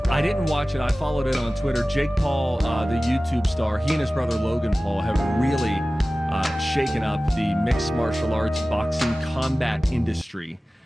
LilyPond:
<<
  \new Staff \with { instrumentName = "Soft synth lead" } { \time 6/8 \key ees \major \tempo 4. = 47 d''4 c''8 d''4. | f''4 ees''4. aes''8~ | aes''4 g''4. f''8 | ees''2~ ees''8 r8 | }
  \new Staff \with { instrumentName = "Grand piano" } { \time 6/8 \key ees \major <g g' ces'' c'' d'' f''>2. | <ees g ees' ees'' f''>2. | <c' ees' f' aes' f''>2. | <ees ees' f' g' ees''>2. | }
  \new Staff \with { instrumentName = "Analog synth bass" } { \clef bass \time 6/8 \key ees \major g,,2~ g,,8 fes,8 | ees,2~ ees,8 fes,8 | ees,2 d,8 fes,8 | ees,2~ ees,8 fes,8 | }
  \new DrumStaff \with { instrumentName = "Drums" } \drummode { \time 6/8 <hh bd>8 hh8 <hh bd>8 <hh ss>8 hh8 <hh bd>8 | <hh bd>8 hh8 <hh bd>8 <hh ss>8 hh8 <hh bd>8 | <hh bd>8 hh8 <hh bd>8 <hc hh>8 hh8 <hh bd>8 | <hh bd>8 hh8 hh8 <hc hh>8 hh8 <hh bd>8 | }
>>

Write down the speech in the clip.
I didn't watch it. I followed it on Twitter. Jake Paul, uh, the YouTube star, he and his brother Logan Paul have really uh, shaken up the mixed martial arts boxing combat industry.